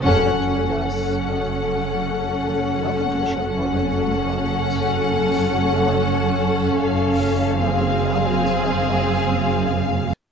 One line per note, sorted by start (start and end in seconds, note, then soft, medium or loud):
0.03 3.38 F#1 medium
0.03 3.38 F#2 medium
0.03 3.38 C#4 medium
0.03 3.38 A4 medium
0.03 3.38 F#5 medium
3.41 6.77 F#1 soft
3.41 6.76 F#2 soft
3.41 7.60 C#4 soft
3.41 7.61 A4 soft
3.41 6.77 F#5 soft
6.81 10.13 F#1 medium
6.81 10.13 F#2 medium
6.81 10.13 F5 soft
7.64 10.13 C4 soft
7.64 10.13 G#4 medium